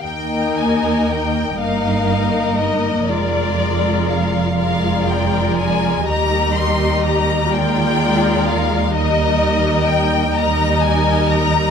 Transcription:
X:1
M:6/8
L:1/8
Q:3/8=41
K:Eb
V:1 name="Violin section"
g a g f2 e | d2 f f g a | b c' b g2 f | e2 g b a b |]
V:2 name="Violin section"
[Be]3 [Be]3 | [Bd]3 [Bd]3 | [Be]3 [Bd]3 | [Be]3 [Be]3 |]
V:3 name="Viola section"
[B,E]3 [B,E]3 | [A,F]3 [A,F]3 | [G,G]3 [A,F]3 | [G,E]3 [G,E]3 |]
V:4 name="Cello section" clef=bass
E,,3 G,,3 | F,,6 | E,,6- | E,,6 |]
V:5 name="Double bass section" clef=bass
E,,3 G,,,3 | F,,,6 | E,,6- | E,,6 |]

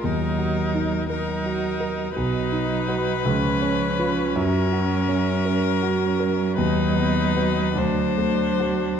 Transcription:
X:1
M:6/8
L:1/8
Q:3/8=55
K:Ebm
V:1 name="Violin"
B3 B3 | [K:F#] B6 | A6 | B3 =c3 |]
V:2 name="Grand piano"
E,, G E B G B | [K:F#] B,,, D [FB] C,, C [EB] | F,, F C A F A | D,, B, [FB] =D,, =A, [F=c] |]
V:3 name="Viola"
E3 E3 | [K:F#] D3 C3- | C6 | D3 =D3 |]
V:4 name="Cello" clef=bass
G,3 G,3 | [K:F#] F,3 E,3 | F,6- | F,6 |]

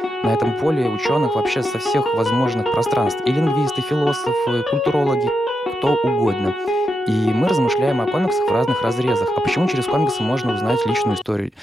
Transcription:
X:1
M:4/4
L:1/8
Q:1/4=149
K:F#mix
V:1 name="Clean electric guitar"
F G F2 F A G F | F G A B F A G F | F G F2 F A B c | F G A B F A G F |
F G F2 F A G F | F G A B F A G F | F G F2 F A G F |]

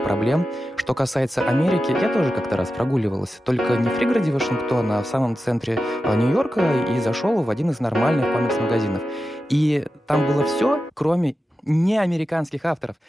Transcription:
X:1
M:4/4
L:1/8
Q:1/4=110
K:F#mix
V:1 name="Grand piano"
[B,CEG]2 z3 [B,CEB] [B,CEG] [A,CFA]- | [A,CFA]2 z3 [A,CFA] [A,CFA] z | [B,DFA]3 z2 [B,DFA] [B,DFA] z | [A,CFA]3 z2 [A,CFA] [A,CFA] [B,CEG]- |
[B,CEG]2 z3 [B,CEG] [B,CEG] z |]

